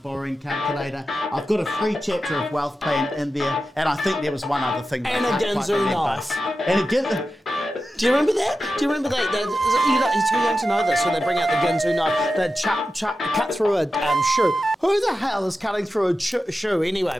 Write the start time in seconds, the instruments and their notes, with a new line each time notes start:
0.50 overdriven electric guitar D#4 A4 D5
0.79 muted overdriven electric guitar stroke
1.08 overdriven electric guitar D#4 A4 D5
1.25 muted overdriven electric guitar stroke
1.37 muted overdriven electric guitar stroke
1.66 overdriven electric guitar D#4 A4 D5
1.82 muted overdriven electric guitar stroke
1.95 muted overdriven electric guitar stroke
2.11 muted overdriven electric guitar stroke
2.23 overdriven electric guitar D#4 A4 D5
2.40 muted overdriven electric guitar stroke
2.82 overdriven electric guitar D#4 A4 D5
3.11 muted overdriven electric guitar stroke
3.40 overdriven electric guitar D#4 A4 D5
3.57 muted overdriven electric guitar stroke
3.85 muted overdriven electric guitar stroke
3.98 overdriven electric guitar D#4 A4 D5
4.14 muted overdriven electric guitar stroke
4.27 muted overdriven electric guitar stroke
4.43 muted overdriven electric guitar stroke
4.55 overdriven electric guitar D#4 A4 D5
4.72 muted overdriven electric guitar stroke
5.14 overdriven electric guitar D#4 A4 D5
5.43 muted overdriven electric guitar stroke
5.72 overdriven electric guitar D#4 A4 D5
5.88 muted overdriven electric guitar stroke
6.17 muted overdriven electric guitar stroke
6.30 overdriven electric guitar D#4 A4 D5
6.46 muted overdriven electric guitar stroke
6.59 overdriven electric guitar D#4 A4 D5
6.89 muted overdriven electric guitar stroke
7.05 overdriven electric guitar D#4 A4 D5
7.46 overdriven electric guitar G#4 C5 D5
7.75 muted overdriven electric guitar stroke
8.04 overdriven electric guitar G#4 C5 D5
8.20 muted overdriven electric guitar stroke
8.48 muted overdriven electric guitar stroke
8.61 overdriven electric guitar G#4 C5 D5
8.77 muted overdriven electric guitar stroke
8.89 muted overdriven electric guitar stroke
9.06 muted overdriven electric guitar stroke
9.18 overdriven electric guitar G#4 C5 D5
9.35 muted overdriven electric guitar stroke
9.42 flute D#6
9.48 flute C6
9.76 overdriven electric guitar D#4 A4 D5
10.05 flute A5, muted overdriven electric guitar stroke
10.33 overdriven electric guitar D#4 A4 D5
10.50 muted overdriven electric guitar stroke
10.63 flute F5
10.79 muted overdriven electric guitar stroke
10.92 overdriven electric guitar D#4 A4 D5
11.08 muted overdriven electric guitar stroke
11.21 flute F5, muted overdriven electric guitar stroke
11.37 muted overdriven electric guitar stroke
11.49 overdriven electric guitar D#4 A4 D5
11.65 muted overdriven electric guitar stroke
11.79 flute D#5
12.06 overdriven electric guitar D#4 A4 D5, flute D#5
12.35 muted overdriven electric guitar stroke
12.64 overdriven electric guitar D#4 A4 D5
12.79 muted overdriven electric guitar stroke
13.08 muted overdriven electric guitar stroke
13.20 overdriven electric guitar D#4 A4 D5
13.37 muted overdriven electric guitar stroke
13.49 muted overdriven electric guitar stroke
13.65 muted overdriven electric guitar stroke
13.93 overdriven electric guitar D#4 A4 D5
14.07 flute C6
14.63 flute A5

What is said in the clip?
borrowing calculator. I've got a free chapter of wealth plan in there, and I think there was one other thing. that I And a can't quite knife. And again, Do you remember that? Do you remember that? that you know, you're too young to know this. So they bring out the Ginsu knife. They chop, chop, cut through a um, shoe. Who the hell is cutting through a sh- shoe anyway?